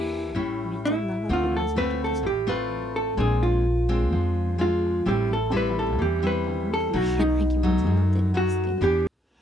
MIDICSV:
0, 0, Header, 1, 4, 480
1, 0, Start_track
1, 0, Tempo, 470219
1, 1323, Time_signature, 4, 2, 24, 8
1, 9260, End_track
2, 0, Start_track
2, 0, Title_t, "Hollow-body jazz guitar"
2, 0, Program_c, 0, 26
2, 0, Note_on_c, 0, 64, 71
2, 822, Note_off_c, 0, 64, 0
2, 872, Note_on_c, 0, 64, 66
2, 1351, Note_off_c, 0, 64, 0
2, 1360, Note_on_c, 0, 65, 68
2, 1588, Note_off_c, 0, 65, 0
2, 1598, Note_on_c, 0, 69, 65
2, 1812, Note_off_c, 0, 69, 0
2, 1816, Note_on_c, 0, 71, 79
2, 2056, Note_off_c, 0, 71, 0
2, 2085, Note_on_c, 0, 69, 67
2, 2310, Note_off_c, 0, 69, 0
2, 2312, Note_on_c, 0, 67, 76
2, 2544, Note_off_c, 0, 67, 0
2, 2544, Note_on_c, 0, 71, 76
2, 3018, Note_off_c, 0, 71, 0
2, 3022, Note_on_c, 0, 69, 71
2, 3258, Note_off_c, 0, 69, 0
2, 3268, Note_on_c, 0, 68, 69
2, 3498, Note_on_c, 0, 65, 71
2, 3501, Note_off_c, 0, 68, 0
2, 4696, Note_off_c, 0, 65, 0
2, 4709, Note_on_c, 0, 65, 77
2, 5186, Note_off_c, 0, 65, 0
2, 5190, Note_on_c, 0, 67, 73
2, 5399, Note_off_c, 0, 67, 0
2, 5442, Note_on_c, 0, 69, 75
2, 5668, Note_off_c, 0, 69, 0
2, 5683, Note_on_c, 0, 71, 79
2, 5906, Note_off_c, 0, 71, 0
2, 5911, Note_on_c, 0, 69, 67
2, 6142, Note_off_c, 0, 69, 0
2, 6143, Note_on_c, 0, 67, 73
2, 6355, Note_off_c, 0, 67, 0
2, 6397, Note_on_c, 0, 71, 75
2, 6872, Note_off_c, 0, 71, 0
2, 6876, Note_on_c, 0, 69, 79
2, 7105, Note_off_c, 0, 69, 0
2, 7105, Note_on_c, 0, 66, 68
2, 7339, Note_off_c, 0, 66, 0
2, 7345, Note_on_c, 0, 63, 70
2, 8545, Note_on_c, 0, 66, 79
2, 8568, Note_off_c, 0, 63, 0
2, 9017, Note_off_c, 0, 66, 0
2, 9022, Note_on_c, 0, 67, 75
2, 9258, Note_off_c, 0, 67, 0
2, 9260, End_track
3, 0, Start_track
3, 0, Title_t, "Nylon-string guitar"
3, 0, Program_c, 1, 24
3, 0, Note_on_c, 1, 52, 47
3, 0, Note_on_c, 1, 58, 49
3, 0, Note_on_c, 1, 62, 55
3, 0, Note_on_c, 1, 67, 62
3, 329, Note_off_c, 1, 58, 0
3, 330, Note_off_c, 1, 62, 0
3, 332, Note_off_c, 1, 67, 0
3, 339, Note_off_c, 1, 52, 0
3, 354, Note_on_c, 1, 45, 47
3, 355, Note_on_c, 1, 55, 43
3, 361, Note_on_c, 1, 61, 53
3, 365, Note_on_c, 1, 64, 52
3, 1002, Note_off_c, 1, 55, 0
3, 1007, Note_off_c, 1, 61, 0
3, 1009, Note_off_c, 1, 64, 0
3, 1294, Note_off_c, 1, 45, 0
3, 1320, Note_on_c, 1, 50, 53
3, 1324, Note_on_c, 1, 57, 55
3, 1327, Note_on_c, 1, 60, 52
3, 1332, Note_on_c, 1, 65, 53
3, 1632, Note_off_c, 1, 57, 0
3, 1632, Note_off_c, 1, 60, 0
3, 1633, Note_off_c, 1, 65, 0
3, 1801, Note_on_c, 1, 57, 52
3, 1812, Note_on_c, 1, 60, 61
3, 1812, Note_on_c, 1, 65, 56
3, 2258, Note_off_c, 1, 50, 0
3, 2276, Note_on_c, 1, 45, 48
3, 2278, Note_off_c, 1, 57, 0
3, 2283, Note_off_c, 1, 65, 0
3, 2284, Note_off_c, 1, 60, 0
3, 2519, Note_on_c, 1, 57, 54
3, 2524, Note_on_c, 1, 60, 50
3, 2528, Note_on_c, 1, 65, 66
3, 3201, Note_off_c, 1, 57, 0
3, 3204, Note_off_c, 1, 60, 0
3, 3205, Note_off_c, 1, 65, 0
3, 3214, Note_off_c, 1, 45, 0
3, 3237, Note_on_c, 1, 46, 48
3, 3242, Note_on_c, 1, 56, 47
3, 3247, Note_on_c, 1, 60, 49
3, 3251, Note_on_c, 1, 62, 61
3, 3718, Note_off_c, 1, 56, 0
3, 3721, Note_off_c, 1, 60, 0
3, 3723, Note_off_c, 1, 62, 0
3, 3969, Note_on_c, 1, 56, 56
3, 3973, Note_on_c, 1, 60, 57
3, 3976, Note_on_c, 1, 62, 57
3, 4174, Note_off_c, 1, 46, 0
3, 4211, Note_on_c, 1, 53, 46
3, 4646, Note_off_c, 1, 56, 0
3, 4648, Note_off_c, 1, 62, 0
3, 4649, Note_off_c, 1, 60, 0
3, 4679, Note_on_c, 1, 56, 48
3, 4684, Note_on_c, 1, 60, 49
3, 4690, Note_on_c, 1, 62, 54
3, 5121, Note_off_c, 1, 56, 0
3, 5123, Note_off_c, 1, 60, 0
3, 5127, Note_off_c, 1, 62, 0
3, 5141, Note_off_c, 1, 53, 0
3, 5161, Note_on_c, 1, 55, 48
3, 5166, Note_on_c, 1, 45, 50
3, 5168, Note_on_c, 1, 60, 54
3, 5171, Note_on_c, 1, 64, 57
3, 5470, Note_off_c, 1, 55, 0
3, 5473, Note_off_c, 1, 60, 0
3, 5475, Note_off_c, 1, 64, 0
3, 5631, Note_on_c, 1, 55, 52
3, 5636, Note_on_c, 1, 60, 56
3, 5645, Note_on_c, 1, 64, 58
3, 6099, Note_off_c, 1, 45, 0
3, 6112, Note_on_c, 1, 52, 50
3, 6317, Note_off_c, 1, 55, 0
3, 6321, Note_off_c, 1, 60, 0
3, 6322, Note_off_c, 1, 64, 0
3, 6355, Note_on_c, 1, 55, 49
3, 6359, Note_on_c, 1, 60, 57
3, 6365, Note_on_c, 1, 64, 56
3, 7039, Note_off_c, 1, 55, 0
3, 7040, Note_off_c, 1, 60, 0
3, 7044, Note_off_c, 1, 64, 0
3, 7052, Note_off_c, 1, 52, 0
3, 7075, Note_on_c, 1, 47, 50
3, 7080, Note_on_c, 1, 54, 50
3, 7080, Note_on_c, 1, 57, 52
3, 7086, Note_on_c, 1, 63, 55
3, 7557, Note_off_c, 1, 57, 0
3, 7558, Note_off_c, 1, 54, 0
3, 7559, Note_off_c, 1, 63, 0
3, 7791, Note_on_c, 1, 54, 55
3, 7793, Note_on_c, 1, 57, 58
3, 7802, Note_on_c, 1, 63, 60
3, 8014, Note_off_c, 1, 47, 0
3, 8032, Note_on_c, 1, 42, 46
3, 8478, Note_off_c, 1, 54, 0
3, 8478, Note_off_c, 1, 57, 0
3, 8483, Note_off_c, 1, 63, 0
3, 8514, Note_on_c, 1, 54, 53
3, 8524, Note_on_c, 1, 57, 51
3, 8525, Note_on_c, 1, 63, 54
3, 8826, Note_off_c, 1, 54, 0
3, 8831, Note_off_c, 1, 63, 0
3, 8832, Note_off_c, 1, 57, 0
3, 8973, Note_off_c, 1, 42, 0
3, 8998, Note_on_c, 1, 52, 50
3, 8999, Note_on_c, 1, 59, 54
3, 9001, Note_on_c, 1, 62, 53
3, 9007, Note_on_c, 1, 67, 55
3, 9260, Note_off_c, 1, 52, 0
3, 9260, Note_off_c, 1, 59, 0
3, 9260, Note_off_c, 1, 62, 0
3, 9260, Note_off_c, 1, 67, 0
3, 9260, End_track
4, 0, Start_track
4, 0, Title_t, "Upright bass"
4, 0, Program_c, 2, 32
4, 0, Note_on_c, 2, 40, 78
4, 352, Note_off_c, 2, 40, 0
4, 352, Note_on_c, 2, 33, 78
4, 1276, Note_off_c, 2, 33, 0
4, 1320, Note_on_c, 2, 38, 77
4, 2284, Note_off_c, 2, 38, 0
4, 2284, Note_on_c, 2, 33, 73
4, 3201, Note_off_c, 2, 33, 0
4, 3239, Note_on_c, 2, 34, 83
4, 4206, Note_off_c, 2, 34, 0
4, 4206, Note_on_c, 2, 41, 75
4, 5122, Note_off_c, 2, 41, 0
4, 5168, Note_on_c, 2, 33, 72
4, 6121, Note_off_c, 2, 33, 0
4, 6121, Note_on_c, 2, 40, 73
4, 7039, Note_off_c, 2, 40, 0
4, 7082, Note_on_c, 2, 35, 81
4, 8032, Note_off_c, 2, 35, 0
4, 8032, Note_on_c, 2, 42, 80
4, 8956, Note_off_c, 2, 42, 0
4, 8991, Note_on_c, 2, 40, 81
4, 9260, Note_off_c, 2, 40, 0
4, 9260, End_track
0, 0, End_of_file